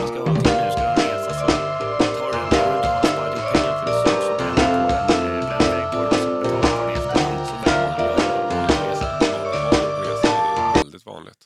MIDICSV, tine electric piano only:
0, 0, Header, 1, 2, 480
1, 0, Start_track
1, 0, Tempo, 515464
1, 415, Time_signature, 4, 2, 24, 8
1, 10077, End_track
2, 0, Start_track
2, 0, Title_t, "Tine electric piano"
2, 0, Program_c, 0, 4
2, 0, Note_on_c, 0, 62, 89
2, 0, Note_on_c, 0, 65, 82
2, 0, Note_on_c, 0, 70, 101
2, 246, Note_off_c, 0, 62, 0
2, 249, Note_off_c, 0, 65, 0
2, 251, Note_off_c, 0, 70, 0
2, 409, Note_on_c, 0, 62, 87
2, 412, Note_on_c, 0, 70, 88
2, 413, Note_on_c, 0, 67, 83
2, 414, Note_on_c, 0, 43, 61
2, 417, Note_on_c, 0, 74, 102
2, 726, Note_off_c, 0, 62, 0
2, 727, Note_off_c, 0, 67, 0
2, 727, Note_off_c, 0, 70, 0
2, 730, Note_off_c, 0, 74, 0
2, 892, Note_on_c, 0, 62, 74
2, 892, Note_on_c, 0, 67, 71
2, 896, Note_on_c, 0, 74, 84
2, 897, Note_on_c, 0, 70, 67
2, 1165, Note_off_c, 0, 43, 0
2, 1207, Note_off_c, 0, 62, 0
2, 1207, Note_off_c, 0, 67, 0
2, 1209, Note_off_c, 0, 70, 0
2, 1209, Note_off_c, 0, 74, 0
2, 1371, Note_on_c, 0, 62, 67
2, 1372, Note_on_c, 0, 67, 66
2, 1375, Note_on_c, 0, 70, 64
2, 1375, Note_on_c, 0, 74, 77
2, 1532, Note_off_c, 0, 62, 0
2, 1532, Note_off_c, 0, 67, 0
2, 1534, Note_off_c, 0, 70, 0
2, 1534, Note_off_c, 0, 74, 0
2, 1677, Note_on_c, 0, 62, 72
2, 1678, Note_on_c, 0, 67, 64
2, 1681, Note_on_c, 0, 70, 63
2, 1685, Note_on_c, 0, 74, 77
2, 1769, Note_off_c, 0, 62, 0
2, 1770, Note_off_c, 0, 67, 0
2, 1771, Note_off_c, 0, 70, 0
2, 1773, Note_off_c, 0, 74, 0
2, 1852, Note_on_c, 0, 62, 77
2, 1854, Note_on_c, 0, 67, 67
2, 1856, Note_on_c, 0, 70, 72
2, 1859, Note_on_c, 0, 72, 81
2, 2167, Note_off_c, 0, 62, 0
2, 2168, Note_off_c, 0, 67, 0
2, 2169, Note_off_c, 0, 70, 0
2, 2170, Note_off_c, 0, 72, 0
2, 2338, Note_on_c, 0, 62, 92
2, 2342, Note_on_c, 0, 67, 83
2, 2343, Note_on_c, 0, 43, 61
2, 2345, Note_on_c, 0, 70, 84
2, 2348, Note_on_c, 0, 74, 102
2, 2650, Note_off_c, 0, 62, 0
2, 2652, Note_off_c, 0, 67, 0
2, 2653, Note_off_c, 0, 70, 0
2, 2655, Note_off_c, 0, 74, 0
2, 2816, Note_on_c, 0, 62, 76
2, 2818, Note_on_c, 0, 67, 66
2, 2820, Note_on_c, 0, 70, 73
2, 2821, Note_on_c, 0, 74, 85
2, 3089, Note_off_c, 0, 43, 0
2, 3129, Note_off_c, 0, 62, 0
2, 3129, Note_off_c, 0, 67, 0
2, 3131, Note_off_c, 0, 70, 0
2, 3131, Note_off_c, 0, 74, 0
2, 3292, Note_on_c, 0, 67, 70
2, 3293, Note_on_c, 0, 62, 68
2, 3294, Note_on_c, 0, 70, 62
2, 3297, Note_on_c, 0, 76, 79
2, 3453, Note_off_c, 0, 62, 0
2, 3453, Note_off_c, 0, 67, 0
2, 3453, Note_off_c, 0, 70, 0
2, 3455, Note_off_c, 0, 76, 0
2, 3594, Note_on_c, 0, 62, 71
2, 3596, Note_on_c, 0, 70, 63
2, 3597, Note_on_c, 0, 67, 66
2, 3600, Note_on_c, 0, 74, 79
2, 3688, Note_off_c, 0, 62, 0
2, 3688, Note_off_c, 0, 70, 0
2, 3689, Note_off_c, 0, 67, 0
2, 3691, Note_off_c, 0, 74, 0
2, 3765, Note_on_c, 0, 67, 69
2, 3766, Note_on_c, 0, 62, 74
2, 3771, Note_on_c, 0, 70, 71
2, 3772, Note_on_c, 0, 72, 84
2, 4083, Note_off_c, 0, 67, 0
2, 4084, Note_off_c, 0, 62, 0
2, 4086, Note_off_c, 0, 70, 0
2, 4087, Note_off_c, 0, 72, 0
2, 4244, Note_on_c, 0, 60, 94
2, 4247, Note_on_c, 0, 65, 82
2, 4250, Note_on_c, 0, 69, 86
2, 4252, Note_on_c, 0, 72, 106
2, 4563, Note_off_c, 0, 60, 0
2, 4564, Note_off_c, 0, 65, 0
2, 4565, Note_off_c, 0, 69, 0
2, 4566, Note_off_c, 0, 72, 0
2, 4731, Note_on_c, 0, 60, 75
2, 4732, Note_on_c, 0, 65, 69
2, 4736, Note_on_c, 0, 72, 87
2, 4737, Note_on_c, 0, 69, 71
2, 5046, Note_off_c, 0, 60, 0
2, 5046, Note_off_c, 0, 65, 0
2, 5048, Note_off_c, 0, 69, 0
2, 5048, Note_off_c, 0, 72, 0
2, 5208, Note_on_c, 0, 60, 71
2, 5212, Note_on_c, 0, 65, 65
2, 5212, Note_on_c, 0, 69, 65
2, 5215, Note_on_c, 0, 72, 74
2, 5370, Note_off_c, 0, 60, 0
2, 5372, Note_off_c, 0, 65, 0
2, 5372, Note_off_c, 0, 69, 0
2, 5373, Note_off_c, 0, 72, 0
2, 5514, Note_on_c, 0, 60, 67
2, 5516, Note_on_c, 0, 65, 66
2, 5519, Note_on_c, 0, 69, 67
2, 5522, Note_on_c, 0, 74, 80
2, 5607, Note_off_c, 0, 60, 0
2, 5608, Note_off_c, 0, 65, 0
2, 5610, Note_off_c, 0, 69, 0
2, 5611, Note_off_c, 0, 74, 0
2, 5689, Note_on_c, 0, 60, 75
2, 5692, Note_on_c, 0, 65, 73
2, 5693, Note_on_c, 0, 69, 72
2, 5695, Note_on_c, 0, 72, 88
2, 5992, Note_off_c, 0, 65, 0
2, 5999, Note_off_c, 0, 60, 0
2, 6000, Note_off_c, 0, 69, 0
2, 6000, Note_on_c, 0, 62, 75
2, 6002, Note_off_c, 0, 72, 0
2, 6002, Note_on_c, 0, 46, 62
2, 6003, Note_on_c, 0, 65, 68
2, 6004, Note_on_c, 0, 70, 70
2, 6006, Note_on_c, 0, 74, 83
2, 6550, Note_off_c, 0, 62, 0
2, 6551, Note_off_c, 0, 65, 0
2, 6551, Note_off_c, 0, 70, 0
2, 6552, Note_off_c, 0, 74, 0
2, 6617, Note_off_c, 0, 46, 0
2, 6648, Note_on_c, 0, 62, 76
2, 6651, Note_on_c, 0, 65, 71
2, 6652, Note_on_c, 0, 70, 70
2, 6656, Note_on_c, 0, 72, 82
2, 6964, Note_off_c, 0, 62, 0
2, 6965, Note_off_c, 0, 65, 0
2, 6966, Note_off_c, 0, 70, 0
2, 6968, Note_off_c, 0, 72, 0
2, 7126, Note_on_c, 0, 62, 67
2, 7126, Note_on_c, 0, 65, 67
2, 7130, Note_on_c, 0, 70, 64
2, 7132, Note_on_c, 0, 76, 79
2, 7288, Note_off_c, 0, 65, 0
2, 7289, Note_off_c, 0, 62, 0
2, 7291, Note_off_c, 0, 70, 0
2, 7291, Note_off_c, 0, 76, 0
2, 7428, Note_on_c, 0, 62, 71
2, 7428, Note_on_c, 0, 65, 60
2, 7428, Note_on_c, 0, 70, 65
2, 7433, Note_on_c, 0, 76, 75
2, 7523, Note_off_c, 0, 65, 0
2, 7523, Note_off_c, 0, 70, 0
2, 7524, Note_off_c, 0, 62, 0
2, 7526, Note_off_c, 0, 76, 0
2, 7599, Note_on_c, 0, 62, 73
2, 7600, Note_on_c, 0, 65, 67
2, 7604, Note_on_c, 0, 70, 68
2, 7604, Note_on_c, 0, 72, 81
2, 7919, Note_off_c, 0, 62, 0
2, 7920, Note_off_c, 0, 65, 0
2, 7921, Note_off_c, 0, 70, 0
2, 7922, Note_off_c, 0, 72, 0
2, 8086, Note_on_c, 0, 62, 93
2, 8086, Note_on_c, 0, 67, 85
2, 8087, Note_on_c, 0, 43, 59
2, 8089, Note_on_c, 0, 70, 86
2, 8091, Note_on_c, 0, 74, 100
2, 8402, Note_off_c, 0, 62, 0
2, 8402, Note_off_c, 0, 67, 0
2, 8404, Note_off_c, 0, 70, 0
2, 8405, Note_off_c, 0, 74, 0
2, 8567, Note_on_c, 0, 62, 73
2, 8568, Note_on_c, 0, 67, 70
2, 8570, Note_on_c, 0, 70, 71
2, 8573, Note_on_c, 0, 74, 81
2, 8840, Note_off_c, 0, 43, 0
2, 8883, Note_off_c, 0, 62, 0
2, 8883, Note_off_c, 0, 67, 0
2, 8884, Note_off_c, 0, 70, 0
2, 8886, Note_off_c, 0, 74, 0
2, 9043, Note_on_c, 0, 62, 68
2, 9048, Note_on_c, 0, 67, 67
2, 9048, Note_on_c, 0, 70, 69
2, 9053, Note_on_c, 0, 74, 78
2, 9207, Note_off_c, 0, 62, 0
2, 9209, Note_off_c, 0, 67, 0
2, 9209, Note_off_c, 0, 70, 0
2, 9211, Note_off_c, 0, 74, 0
2, 9358, Note_on_c, 0, 62, 71
2, 9359, Note_on_c, 0, 67, 65
2, 9359, Note_on_c, 0, 70, 66
2, 9364, Note_on_c, 0, 74, 80
2, 9448, Note_off_c, 0, 62, 0
2, 9449, Note_off_c, 0, 67, 0
2, 9449, Note_off_c, 0, 70, 0
2, 9451, Note_off_c, 0, 74, 0
2, 9528, Note_on_c, 0, 62, 73
2, 9530, Note_on_c, 0, 67, 67
2, 9534, Note_on_c, 0, 70, 73
2, 9537, Note_on_c, 0, 77, 84
2, 9843, Note_off_c, 0, 62, 0
2, 9844, Note_off_c, 0, 67, 0
2, 9846, Note_off_c, 0, 70, 0
2, 9848, Note_off_c, 0, 77, 0
2, 10006, Note_on_c, 0, 62, 90
2, 10007, Note_on_c, 0, 43, 64
2, 10008, Note_on_c, 0, 67, 87
2, 10013, Note_on_c, 0, 70, 81
2, 10013, Note_on_c, 0, 74, 102
2, 10077, Note_off_c, 0, 43, 0
2, 10077, Note_off_c, 0, 62, 0
2, 10077, Note_off_c, 0, 67, 0
2, 10077, Note_off_c, 0, 70, 0
2, 10077, Note_off_c, 0, 74, 0
2, 10077, End_track
0, 0, End_of_file